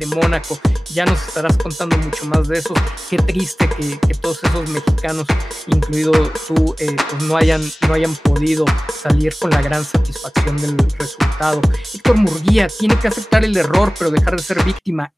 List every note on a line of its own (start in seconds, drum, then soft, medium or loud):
0.01 open hi-hat loud
0.12 cross-stick medium
0.12 closed hi-hat soft
0.23 kick loud
0.23 clap loud
0.23 closed hi-hat medium
0.33 cross-stick soft
0.33 closed hi-hat soft
0.44 open hi-hat loud
0.54 closed hi-hat medium
0.65 kick loud
0.65 closed hi-hat medium
0.75 cross-stick soft
0.75 closed hi-hat medium
0.86 open hi-hat loud
0.97 closed hi-hat medium
1.07 kick loud
1.07 cross-stick medium
1.07 clap loud
1.07 closed hi-hat medium
1.18 closed hi-hat medium
1.28 cross-stick soft
1.28 open hi-hat loud
1.39 closed hi-hat medium
1.49 kick loud
1.49 closed hi-hat medium
1.60 cross-stick medium
1.60 closed hi-hat medium
1.70 open hi-hat loud
1.81 cross-stick soft
1.81 closed hi-hat soft
1.92 kick loud
1.92 clap loud
1.92 closed hi-hat medium
2.02 closed hi-hat medium
2.13 cross-stick medium
2.13 open hi-hat loud
2.23 closed hi-hat medium
2.34 kick loud
2.34 cross-stick soft
2.34 closed hi-hat medium
2.44 closed hi-hat medium
2.55 open hi-hat loud
2.66 cross-stick medium
2.66 closed hi-hat medium
2.76 kick loud
2.76 clap loud
2.76 closed hi-hat medium
2.87 cross-stick soft
2.87 closed hi-hat medium
2.97 open hi-hat loud
3.08 closed hi-hat medium
3.18 kick loud
3.18 cross-stick medium
3.18 closed hi-hat medium
3.29 closed hi-hat medium
3.39 cross-stick soft
3.39 open hi-hat loud
3.50 closed hi-hat medium
3.61 kick loud
3.61 clap loud
3.61 closed hi-hat medium
3.71 cross-stick medium
3.71 closed hi-hat medium
3.82 open hi-hat loud
3.92 cross-stick soft
3.92 closed hi-hat medium
4.03 kick loud
4.03 closed hi-hat medium
4.13 closed hi-hat medium
4.24 cross-stick medium
4.24 open hi-hat loud
4.35 closed hi-hat medium
4.45 kick loud
4.45 cross-stick soft
4.45 clap loud
4.45 closed hi-hat medium
4.56 closed hi-hat medium
4.66 open hi-hat loud
4.77 cross-stick medium
4.77 closed hi-hat medium
4.87 kick loud
4.87 closed hi-hat medium
4.98 cross-stick soft
4.98 closed hi-hat medium
5.09 open hi-hat loud
5.19 closed hi-hat medium
5.30 kick loud
5.30 cross-stick medium
5.30 clap loud
5.30 closed hi-hat medium
5.40 closed hi-hat medium
5.51 cross-stick soft
5.51 open hi-hat loud
5.61 closed hi-hat medium
5.72 kick loud
5.72 closed hi-hat medium
5.82 cross-stick medium
5.82 closed hi-hat medium
5.93 open hi-hat loud
6.04 cross-stick soft
6.04 closed hi-hat medium
6.14 kick loud
6.14 clap loud
6.14 closed hi-hat medium
6.25 closed hi-hat medium
6.35 cross-stick medium
6.35 open hi-hat loud
6.46 closed hi-hat medium
6.56 kick loud
6.56 cross-stick soft
6.56 closed hi-hat medium
6.67 closed hi-hat medium
6.78 open hi-hat loud
6.88 cross-stick medium
6.88 closed hi-hat medium
6.99 clap loud
6.99 closed hi-hat medium
7.09 cross-stick soft
7.09 closed hi-hat medium
7.20 open hi-hat loud
7.30 closed hi-hat medium
7.41 kick loud
7.41 closed hi-hat medium
7.41 crash medium
7.51 cross-stick soft
7.51 closed hi-hat medium
7.62 open hi-hat loud
7.73 closed hi-hat medium
7.83 kick loud
7.83 cross-stick medium
7.83 clap loud
7.83 closed hi-hat medium
7.94 closed hi-hat medium
8.04 cross-stick soft
8.04 open hi-hat loud
8.15 closed hi-hat medium
8.25 kick loud
8.25 closed hi-hat medium
8.36 cross-stick medium
8.36 closed hi-hat medium
8.47 open hi-hat loud
8.57 cross-stick soft
8.57 closed hi-hat medium
8.68 kick loud
8.68 clap loud
8.68 closed hi-hat medium
8.78 closed hi-hat medium
8.89 cross-stick medium
8.89 open hi-hat loud
8.99 closed hi-hat medium
9.10 kick loud
9.10 cross-stick soft
9.10 closed hi-hat medium
9.20 closed hi-hat medium
9.31 open hi-hat loud
9.42 cross-stick medium
9.42 closed hi-hat medium
9.52 kick loud
9.52 clap loud
9.52 closed hi-hat medium
9.63 cross-stick soft
9.63 closed hi-hat medium
9.73 open hi-hat loud
9.84 closed hi-hat medium
9.94 kick loud
9.94 cross-stick medium
9.94 closed hi-hat medium
10.05 closed hi-hat medium
10.16 cross-stick soft
10.16 open hi-hat loud
10.26 closed hi-hat medium
10.37 kick loud
10.37 clap loud
10.37 closed hi-hat medium
10.47 cross-stick medium
10.47 closed hi-hat medium
10.58 open hi-hat loud
10.68 cross-stick soft
10.68 closed hi-hat medium
10.79 kick loud
10.79 closed hi-hat medium
10.90 closed hi-hat medium
11.00 cross-stick medium
11.00 open hi-hat loud
11.11 closed hi-hat medium
11.21 kick loud
11.21 cross-stick soft
11.21 clap loud
11.21 closed hi-hat medium
11.32 closed hi-hat medium
11.42 open hi-hat loud
11.53 cross-stick medium
11.53 closed hi-hat medium
11.63 kick loud
11.63 closed hi-hat medium
11.74 cross-stick soft
11.74 closed hi-hat soft
11.85 open hi-hat loud
11.95 closed hi-hat medium
12.06 kick loud
12.06 cross-stick medium
12.06 clap loud
12.06 closed hi-hat medium
12.16 closed hi-hat medium
12.27 cross-stick soft
12.27 open hi-hat loud
12.37 closed hi-hat medium
12.48 kick loud
12.48 closed hi-hat medium
12.59 cross-stick medium
12.59 closed hi-hat medium
12.69 open hi-hat loud
12.80 cross-stick soft
12.80 closed hi-hat medium
12.90 kick loud
12.90 clap loud
12.90 closed hi-hat medium
13.01 closed hi-hat medium
13.11 cross-stick medium
13.11 open hi-hat loud
13.22 closed hi-hat medium
13.32 kick loud
13.32 cross-stick soft
13.32 closed hi-hat medium
13.43 closed hi-hat soft
13.54 open hi-hat loud
13.64 cross-stick medium
13.64 closed hi-hat medium
13.75 kick loud
13.75 clap loud
13.75 closed hi-hat medium
13.85 cross-stick soft
13.85 closed hi-hat medium
13.96 open hi-hat loud
14.06 closed hi-hat soft
14.17 kick loud
14.17 closed hi-hat medium
14.28 cross-stick soft
14.28 closed hi-hat soft
14.38 open hi-hat loud
14.38 ride medium
14.49 closed hi-hat medium
14.59 kick loud
14.59 cross-stick medium
14.59 clap loud
14.59 closed hi-hat medium
14.70 closed hi-hat medium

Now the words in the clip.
Mónaco. Ya nos estarás contando mucho más de esos. Qué triste que, que todos esos mexicanos, incluido tú, eh, pues no hayan, no hayan podido salir con la gran satisfacción del resultado. Héctor Murguía tiene que aceptar el error, pero dejar de ser víctima.